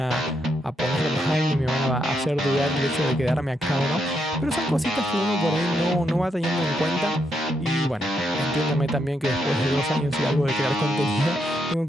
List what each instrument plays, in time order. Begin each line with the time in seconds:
0.11 distorted electric guitar D#2
0.28 distorted electric guitar D#2
0.45 distorted electric guitar D#2
0.80 distorted electric guitar F2
0.97 distorted electric guitar D#2
1.15 distorted electric guitar F2
1.32 distorted electric guitar D#3
1.50 distorted electric guitar D#2
1.68 distorted electric guitar D#2
1.86 distorted electric guitar D#2
2.04 distorted electric guitar C3
2.39 distorted electric guitar G2
2.57 distorted electric guitar F2
2.76 distorted electric guitar D#2
2.93 distorted electric guitar D#2
3.11 distorted electric guitar D#2
3.28 distorted electric guitar D#2
3.62 distorted electric guitar F2
3.80 distorted electric guitar D#2
3.98 distorted electric guitar F2
4.16 distorted electric guitar D#3
4.34 distorted electric guitar D#2
4.51 distorted electric guitar D#2
4.69 distorted electric guitar D#2
4.85 distorted electric guitar G#2
5.55 distorted electric guitar D#2
5.74 distorted electric guitar D#2
5.92 distorted electric guitar D#2
6.09 distorted electric guitar D#2
6.44 distorted electric guitar F2
6.61 distorted electric guitar D#2
6.78 distorted electric guitar F2
6.96 distorted electric guitar D#3
7.13 distorted electric guitar D#2
7.32 distorted electric guitar D#2
7.49 distorted electric guitar D#2
7.66 distorted electric guitar C3
8.02 distorted electric guitar G2
8.18 distorted electric guitar F2
8.35 distorted electric guitar D#2
8.53 distorted electric guitar D#2
8.70 distorted electric guitar D#2
8.89 distorted electric guitar D#2
9.25 distorted electric guitar F2
9.42 distorted electric guitar D#2
9.59 distorted electric guitar F2
9.77 distorted electric guitar D#3
9.95 distorted electric guitar D#2
10.13 distorted electric guitar D#2
10.32 distorted electric guitar D#2
10.49 distorted electric guitar G#2
11.20 distorted electric guitar D#2
11.36 distorted electric guitar D#2 A#2 D#3, lead electric guitar D#4 D#5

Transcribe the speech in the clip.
a, a, poner mal, ni me van a hacer dudar el hecho de quedarme acá o no, pero son cositas que uno por ahí no, no va teniendo en cuenta. Y bueno, Entiéndame también que después de dos años y algo de crear contenido, tengo